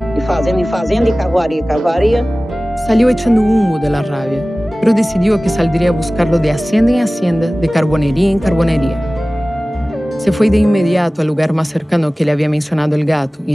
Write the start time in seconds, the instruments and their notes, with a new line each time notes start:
Already playing: sub bass A1, ambient pad C#3 G3 A3 E4, fm electric piano E3 A3 C#4 G4, nylon-string guitar A3 G4, soft synth lead E5
0.27 nylon-string guitar E4 G4 C#5
0.65 sub bass A1
0.86 sub bass A1
0.99 sub bass C2, ambient pad D3 A#3 C4 E4, fm electric piano E3 C4 D4, nylon-string guitar C4
1.03 fm electric piano A4
1.10 fm electric piano A#4
1.38 sub bass A#1
1.60 sub bass A#1
1.73 fm electric piano E3 C4 D4 A4 D5, nylon-string guitar E4
1.97 sub bass C2, fm electric piano F5
2.10 sub bass C2, fm electric piano E3 C4 D4 G5, nylon-string guitar E4 A#4 D5
2.14 fm electric piano A4
2.47 sub bass F1, ambient pad D3 G3 A3 F4, fm electric piano F3 A3 D4, nylon-string guitar F3, soft synth lead F5
2.51 fm electric piano G4
2.84 fm electric piano F3 A3 D4 G4, nylon-string guitar D4
3.06 fm electric piano F3 A3 D4 F4
3.23 nylon-string guitar D4 G4 A4, soft synth lead G5
3.61 sub bass G1
3.82 sub bass G1
3.97 nylon-string guitar G4, soft synth lead D5
4.35 sub bass A1
4.57 sub bass A1
4.67 soft synth lead F5
4.71 nylon-string guitar A4, soft synth lead E5
5.09 sub bass D1, nylon-string guitar F4
5.30 nylon-string guitar G4
5.44 sub bass G1, fm electric piano F3 A#3 D4, nylon-string guitar G3, ambient pad A#3, soft synth lead F5
5.48 fm electric piano G4
5.81 fm electric piano F3 A#3 D4, nylon-string guitar D4
5.85 fm electric piano A#4
5.98 soft synth lead F5
6.02 fm electric piano F3 A#3 D4 A4
6.06 soft synth lead E5
6.20 nylon-string guitar D4 F4 A#4
6.57 sub bass G1, soft synth lead D5
6.78 sub bass G1
6.94 nylon-string guitar F4
7.31 sub bass A1
7.53 sub bass A1
7.68 nylon-string guitar A#4
7.89 sub bass G1
8.05 sub bass F1, nylon-string guitar F4
8.40 sub bass A#1, ambient pad C3 D4 A4, fm electric piano D3 A#3 C4, nylon-string guitar A#3, soft synth lead E5
8.44 fm electric piano A4
8.77 fm electric piano D3 A#3 C4, nylon-string guitar D4
8.81 fm electric piano A4
8.98 fm electric piano C#3 A#3 C4 A4
9.05 fm electric piano D3
9.15 nylon-string guitar D4 A4 C5, soft synth lead F5
9.53 sub bass C2
9.74 sub bass C2
9.89 nylon-string guitar G4, soft synth lead C5
10.11 nylon-string guitar A4
10.27 sub bass D2
10.48 sub bass D2
10.60 nylon-string guitar C5, soft synth lead C#5
10.66 soft synth lead D5